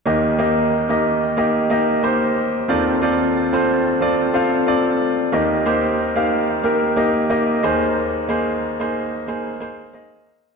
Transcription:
X:1
M:4/4
L:1/16
Q:"Swing 16ths" 1/4=91
K:Eb
V:1 name="Grand piano"
[B,EGe]2 [B,EGe]3 [B,EGe]3 [B,EGe]2 [B,EGe]2 [B,EGc]4 | [CF=Ad]2 [CFAd]3 [CFAc]3 [CFAd]2 [CFAf]2 [CFAd]4 | [B,EGe]2 [B,EGc]3 [B,EGf]3 [B,EGB]2 [B,EGe]2 [B,EGe]2 [B,EAc]2- | [B,EAc]2 [B,EAc]3 [B,EAc]3 [B,EAc]2 [B,EAc]2 [B,EAe]4 |]
V:2 name="Grand piano" clef=bass
[E,,E,]16 | [E,,E,]16 | [E,,E,]12- [E,,E,]2 [E,,E,]2- | [E,,E,]12- [E,,E,]2 z2 |]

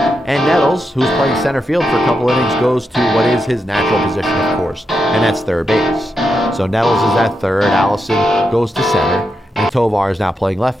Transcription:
X:1
M:4/4
L:1/8
Q:"Swing" 1/4=124
K:F
V:1 name="Overdriven electric guitar"
z [F,A,_EG] z2 [F,A,EG] z2 [F,A,EG] | z [F,A,_EG] z2 [F,A,EG] z2 [F,A,EG] | z [F,A,_EG] z2 [F,A,EG] z2 [F,A,EG] | z [C,E,B,D] z2 [C,E,B,D] z2 [C,E,B,D] |
z [G,=B,FA] z2 [G,B,FA] z2 [G,B,FA] |]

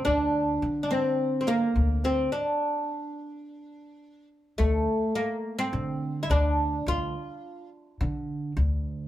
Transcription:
X:1
M:4/4
L:1/16
Q:1/4=106
K:none
V:1 name="Nylon-string guitar"
D6 C4 _B,4 C2 | z16 | z16 | z16 |]
V:2 name="Oud"
D4- D3/2 D/2 C3- C/2 C/2 _B,4 C2 | D12- D2 z2 | A,4 _B,3 C4- C/2 E/2 D4 | F6 z8 z2 |]
V:3 name="Upright bass" clef=bass
D,,4 D,8 D,,4 | z16 | D,,2 z6 D,4 D,,4 | D,,2 z6 D,4 D,,4 |]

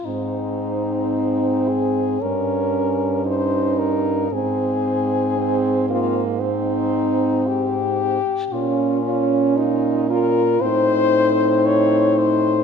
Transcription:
X:1
M:4/4
L:1/16
Q:1/4=57
K:Ab
V:1 name="French horn"
E6 A2 B4 c2 B2 | A6 F2 E4 G4 | F6 B2 c4 d2 c2 |]
V:2 name="French horn"
C8 D4 E4 | C4 C2 B,2 C6- C z | D2 D2 E2 F2 C8 |]
V:3 name="French horn"
C8 D8 | C8 C6- C z | D8 E8 |]
V:4 name="French horn" clef=bass
A,,8 G,,8 | A,,12- A,,3 z | B,,8 =A,,8 |]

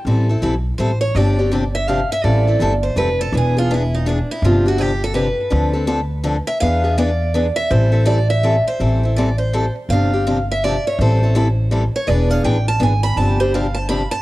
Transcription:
X:1
M:3/4
L:1/16
Q:"Swing" 1/4=164
K:Am
V:1 name="Steel-string acoustic guitar"
z8 c2 ^c2 | d6 e2 f2 e2 | d6 c2 B2 A2 | ^G2 F2 E2 ^D2 =D2 E2 |
F2 ^F2 G2 A2 B4- | B8 z2 e2 | f4 d6 e2 | c4 d2 e4 c2- |
c4 d2 c4 z2 | f6 e2 d2 ^c2 | c4 z6 ^c2 | d2 f2 g2 a2 ^g2 b2 |
a2 c2 f2 a2 b2 a2 |]
V:2 name="Steel-string acoustic guitar"
[E,G,CEA]2 [CEA]2 [E,G,CEA] z3 [E,G,CEA] z3 | [C,F,CDG]2 [CDG]2 [C,F,CDG] z3 [C,F,CDG] z3 | [E,G,CEA]2 [CEA]2 [E,G,CEA] z3 [E,G,CEA] z3 | [E,B,D^G]2 [B,DG]2 [E,B,DG] z3 [E,B,DG] z3 |
[C,F,CDG]2 [CDG]2 [C,F,CDG] z3 [C,F,CDG] z3 | [D,F,CDA]2 [CDA]2 [D,F,CDA] z3 [D,F,CDA] z3 | [E,B,D^G]2 [B,DG]2 [E,B,DG] z3 [E,B,DG] z3 | [E,G,CEA]2 [CEA]2 [E,G,CEA] z3 [E,G,CEA] z3 |
[E,G,CEA]2 [CEA]2 [E,G,CEA] z3 [E,G,CEA] z3 | [C,F,CDG]2 [CDG]2 [C,F,CDG] z3 [C,F,CDG] z3 | [E,G,CEA]2 [CEA]2 [E,G,CEA] z3 [E,G,CEA] z3 | [E,B,D^G]2 [B,DG]2 [E,B,DG] z3 [E,B,DG] z3 |
[C,F,CDG]2 [CDG]2 [C,F,CDG] z3 [C,F,CDG] z3 |]
V:3 name="Upright bass" clef=bass
A,,,4 B,,,4 A,,,4 | G,,,12 | A,,,4 G,,,4 F,,,4 | E,,,12 |
G,,,12 | D,,12 | E,,12 | A,,,12 |
A,,,12 | G,,,12 | A,,,12 | E,,,4 A,,,4 ^G,,,4 |
G,,,12 |]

